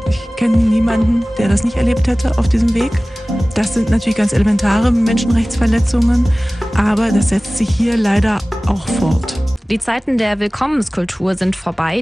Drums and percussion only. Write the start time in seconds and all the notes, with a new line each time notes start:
0.06 kick
0.54 kick
0.90 cross-stick
1.02 kick
1.49 kick
1.97 kick, cabasa
2.09 cabasa
2.21 closed hi-hat
2.33 cabasa
2.45 kick, cabasa
2.57 cabasa
2.68 closed hi-hat
2.81 cross-stick, cabasa
2.92 kick, cabasa
3.04 cabasa
3.16 closed hi-hat
3.28 cabasa
3.40 kick, cabasa
3.52 cabasa
3.64 closed hi-hat
3.76 cabasa
3.87 kick, cabasa
4.00 cabasa
4.11 closed hi-hat
4.23 cabasa
4.35 kick, cabasa
4.47 cabasa
4.59 closed hi-hat
4.71 cross-stick, cabasa
4.83 kick, cabasa
4.95 cabasa
5.06 closed hi-hat
5.19 cabasa
5.30 kick, cabasa
5.42 cabasa
5.54 closed hi-hat
5.66 cabasa
5.78 kick, cabasa
5.90 cabasa
6.02 closed hi-hat
6.14 cabasa
6.25 kick, cabasa
6.38 cabasa
6.49 closed hi-hat
6.62 cross-stick, cabasa
6.73 kick, cabasa
6.85 cabasa
6.97 closed hi-hat
7.09 cabasa
7.21 kick, cabasa
7.33 cabasa
7.45 closed hi-hat
7.57 cabasa
7.68 kick, cabasa
7.81 cabasa
7.92 closed hi-hat
8.04 cabasa
8.16 kick, cabasa
8.28 cabasa
8.40 closed hi-hat
8.52 cross-stick, cabasa
8.64 kick, cabasa
8.76 cabasa
8.87 closed hi-hat
9.00 cabasa
9.11 kick, cabasa
9.23 cross-stick, cabasa
9.35 closed hi-hat
9.47 cabasa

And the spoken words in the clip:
Ich kenne niemanden, der das nicht erlebt hätte auf diesem Weg. Das sind natürlich ganz elementare Menschenrechtsverletzungen, aber das setzt sich hier leider auch fort. Die Zeiten der Willkommenskultur sind vorbei.